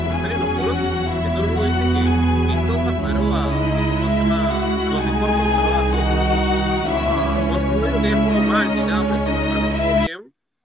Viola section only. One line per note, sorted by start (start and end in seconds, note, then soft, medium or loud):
0.00 2.97 F#3 soft
0.00 0.11 B3 soft
0.11 1.09 C#4 soft
1.09 3.01 B3 soft
3.02 4.96 G#3 medium
3.02 4.94 E4 medium
4.97 5.45 G#3 medium
4.97 5.93 D#4 medium
5.46 5.94 E3 medium
5.94 6.41 D#3 soft
5.94 6.87 D#4 soft
6.42 6.88 D#3 medium
6.89 7.82 E3 medium
6.89 7.83 C#4 medium
7.84 9.73 G#3 medium
7.84 9.70 C#4 medium
9.74 10.07 G#3 medium
9.74 10.07 E4 medium